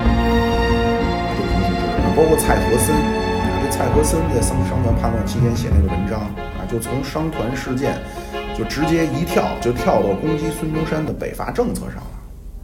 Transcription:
0.00 1.96 A#1 medium
0.00 1.96 F3 medium
0.00 1.96 A#3 medium
0.00 1.95 C#4 medium
0.00 1.98 C#4 medium
0.00 1.95 F4 medium
0.00 1.96 F4 medium
0.00 1.99 A#4 loud
0.00 1.95 F5 medium
0.04 1.01 A#3 medium
0.04 1.00 A#4 medium
0.04 1.00 A#5 loud
0.04 taiko loud
0.37 taiko low-mid medium
0.53 taiko medium
0.70 taiko low-mid medium
0.86 taiko low-mid soft
1.02 1.98 F3 medium
1.02 2.00 F4 medium
1.02 1.97 F5 loud
1.02 taiko medium
1.51 taiko medium
1.99 5.64 F#1 medium
1.99 4.80 F#3 medium
1.99 4.80 A3 medium
1.99 3.94 A3 loud
1.99 5.52 C#4 medium
1.99 5.64 C#4 medium
1.99 5.55 F#4 medium
1.99 3.90 A4 medium
1.99 5.56 C#5 medium
1.99 3.89 A5 loud
1.99 5.56 A5 medium
1.99 taiko medium
2.31 taiko low-mid medium
2.48 taiko medium
2.64 taiko low-mid soft
2.80 taiko low-mid soft
2.96 taiko medium
3.45 taiko medium
3.93 4.89 C#3 medium
3.93 4.90 C#4 medium
3.93 4.89 C#5 medium
3.93 taiko medium
4.26 taiko low-mid medium
4.42 taiko medium
4.58 taiko low-mid medium
4.75 taiko low-mid soft
4.90 5.21 F#3 medium
4.90 taiko medium
5.23 5.55 G#3 medium
5.39 taiko mid medium
5.55 5.88 A3 medium
5.55 taiko mid medium
5.72 taiko low medium
5.88 5.94 C#2 soft
5.88 5.95 C#2 soft
5.88 9.72 G#3 soft
5.88 6.03 F4 soft
5.88 9.72 F4 soft
5.88 6.03 G#4 soft
5.88 6.04 C#5 soft
5.88 taiko soft
6.19 6.27 C#2 soft
6.19 6.26 F4 soft
6.19 6.27 F4 soft
6.19 6.27 G#4 soft
6.36 6.43 C#2 soft
6.36 6.51 F4 soft
6.36 6.51 G#4 soft
6.36 6.52 C#5 soft
6.53 6.59 C#2 soft
6.53 6.60 F4 soft
6.53 6.59 G#4 soft
6.53 6.60 C#5 soft
6.69 6.76 C#2 soft
6.69 6.75 F4 soft
6.69 6.76 G#4 soft
6.84 6.92 C#2 medium
6.84 7.00 F4 soft
6.84 7.01 G#4 soft
6.84 7.01 C#5 medium
7.01 7.08 C#2 soft
7.01 7.08 F4 soft
7.01 7.08 G#4 soft
7.01 7.09 C#5 soft
7.18 7.24 C#2 soft
7.18 7.24 F4 soft
7.18 7.26 G#4 soft
7.33 7.40 C#2 medium
7.33 7.48 F4 medium
7.33 7.48 G#4 medium
7.33 7.49 C#5 soft
7.50 7.56 C#2 soft
7.50 7.57 F4 soft
7.50 7.56 G#4 soft
7.50 7.58 C#5 soft
7.66 7.73 C#2 soft
7.66 7.73 F4 soft
7.66 7.74 F4 soft
7.66 7.74 G#4 soft
7.82 7.89 C#2 medium
7.82 7.98 F4 medium
7.82 7.97 G#4 medium
7.82 7.98 C#5 medium
8.15 8.21 C#2 soft
8.15 8.22 C#2 soft
8.15 8.22 F4 soft
8.15 8.21 G#4 soft
8.31 8.37 C#2 medium
8.31 8.47 F4 medium
8.31 8.46 G#4 medium
8.31 8.46 C#5 medium
8.47 8.54 C#2 soft
8.47 8.54 F4 medium
8.47 8.54 G#4 soft
8.47 8.54 C#5 soft
8.64 8.70 C#2 soft
8.64 8.70 F4 soft
8.64 8.71 F4 soft
8.64 8.70 G#4 soft
8.79 8.86 C#2 medium
8.79 8.95 F4 medium
8.79 8.94 G#4 medium
8.79 8.95 C#5 medium
8.95 9.02 C#2 soft
8.95 9.04 F4 soft
8.95 9.03 G#4 soft
8.95 9.03 C#5 medium
9.12 9.18 C#2 soft
9.12 9.19 C#2 soft
9.12 9.19 F4 soft
9.12 9.20 G#4 soft
9.28 9.34 C#2 medium
9.28 9.44 F4 medium
9.28 9.43 G#4 medium
9.28 9.44 C#5 medium
9.45 9.51 C#2 soft
9.45 9.51 F4 soft
9.45 9.51 G#4 soft
9.45 9.51 C#5 soft
9.61 9.67 C#2 soft
9.61 9.67 F4 soft
9.61 9.67 F4 medium
9.61 9.68 G#4 soft
9.76 9.83 F1 medium
9.76 9.83 F2 medium
9.76 11.08 A3 medium
9.76 11.08 F4 medium
9.76 9.92 F4 medium
9.76 9.91 A4 medium
9.76 9.92 C5 medium
9.76 taiko medium
10.09 10.16 F1 soft
10.09 10.16 F2 soft
10.09 10.15 F4 soft
10.09 10.16 F4 soft
10.09 10.16 A4 soft
10.25 10.32 F2 medium
10.25 10.40 F4 medium
10.25 10.40 A4 medium
10.25 10.41 C5 medium
10.41 10.48 F1 soft
10.41 10.48 F2 soft
10.41 10.48 F4 soft
10.41 10.48 A4 soft
10.41 10.48 C5 soft
10.57 10.64 F2 soft
10.57 10.64 F4 soft
10.57 10.65 A4 soft
10.73 10.81 F1 medium
10.73 10.80 F2 medium
10.73 10.88 F4 medium
10.73 10.89 A4 medium
10.73 10.89 C5 medium
10.90 10.96 F2 soft
10.90 10.96 F4 soft
10.90 10.97 A4 soft
10.90 10.97 C5 soft

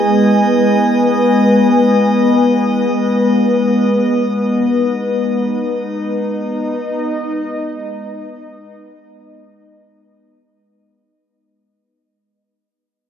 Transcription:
0.00 11.21 G#3 medium
0.00 11.21 B3 medium
0.00 3.94 E4 medium
0.00 11.22 B4 medium
0.00 11.23 D#5 medium
0.00 3.94 G#5 medium
0.00 11.23 D#6 medium
4.48 11.21 D#4 medium
5.51 11.20 D#5 medium

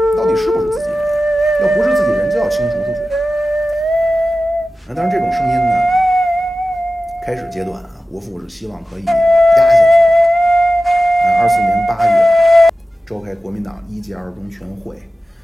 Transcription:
0.00 0.78 A4 medium
0.77 3.09 D5 medium
3.10 3.21 C#5 medium
3.21 3.74 D5 medium
3.73 3.92 D#5 medium
3.92 4.63 E5 medium
4.96 5.93 F5 medium
5.93 6.19 F#5 medium
6.19 6.47 F5 medium
6.47 6.74 F#5 medium
6.74 7.69 F5 medium
9.07 9.13 F5 medium
9.12 10.26 E5 medium
10.25 10.83 F5 medium
10.84 11.92 F5 medium
11.98 12.10 F5 medium
12.10 12.69 E5 medium

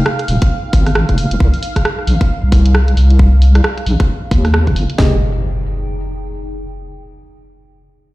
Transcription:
0.00 4.97 D#4 medium
0.00 1.40 G#4 medium
0.00 5.00 F5 medium
0.00 2.12 G5 medium
0.06 cross-stick loud
0.19 cross-stick soft
0.19 closed hi-hat soft
0.28 0.39 D#1 loud
0.28 open hi-hat loud
0.42 kick loud
0.42 closed hi-hat medium
0.73 1.05 G#1 loud
0.73 kick loud
0.73 open hi-hat loud
0.86 cross-stick medium
0.86 open hi-hat medium
0.95 cross-stick loud
1.09 1.26 F1 medium
1.09 kick medium
1.09 closed hi-hat medium
1.18 open hi-hat loud
1.31 1.39 F1 loud
1.31 closed hi-hat medium
1.40 1.51 C2 loud
1.40 kick loud
1.54 open hi-hat medium
1.63 open hi-hat loud
1.76 kick medium
1.76 cross-stick medium
1.76 closed hi-hat medium
1.83 4.98 D5 medium
1.83 cross-stick loud
1.94 4.98 A#5 medium
1.99 cross-stick soft
2.07 2.18 A#1 loud
2.07 open hi-hat loud
2.21 kick loud
2.21 closed hi-hat medium
2.43 2.94 C2 medium
2.52 kick loud
2.52 open hi-hat loud
2.66 closed hi-hat medium
2.75 cross-stick loud
2.88 closed hi-hat medium
2.97 3.61 C2 medium
2.97 open hi-hat loud
3.10 closed hi-hat medium
3.19 kick loud
3.42 open hi-hat loud
3.55 cross-stick medium
3.55 closed hi-hat medium
3.64 cross-stick loud
3.78 cross-stick soft
3.78 closed hi-hat soft
3.86 3.97 A#1 loud
3.86 open hi-hat loud
4.00 kick loud
4.00 cross-stick medium
4.00 closed hi-hat medium
4.31 4.69 D#2 loud
4.31 kick loud
4.31 open hi-hat loud
4.45 cross-stick medium
4.45 open hi-hat medium
4.54 cross-stick loud
4.67 4.74 G1 medium
4.67 kick medium
4.67 closed hi-hat medium
4.76 4.87 G1 medium
4.76 open hi-hat loud
4.90 closed hi-hat medium
4.98 5.19 F1 medium
4.98 6.74 D#4 medium
4.98 5.16 G4 medium
4.98 5.16 G#4 medium
4.98 5.16 D#5 medium
4.98 kick loud
4.98 snare loud
4.98 impact medium
5.07 6.74 G#4 medium
5.14 6.74 G5 medium

